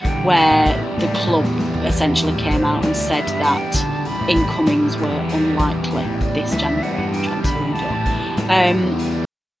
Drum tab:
HH |x-x-x-------|x-x-x-x-x-x-|x-x-x-x-x-x-|x-x-x-x-x-x-|
SD |------oo-oo-|------o-----|------o-----|------o-----|
T2 |--------o---|------------|------------|------------|
FT |-----------o|------------|------------|------------|
BD |o---o-------|o---o-------|o---o-------|o---o-------|

HH |x-x-x-x-x-x-|
SD |------o-----|
T2 |------------|
FT |------------|
BD |o---o-------|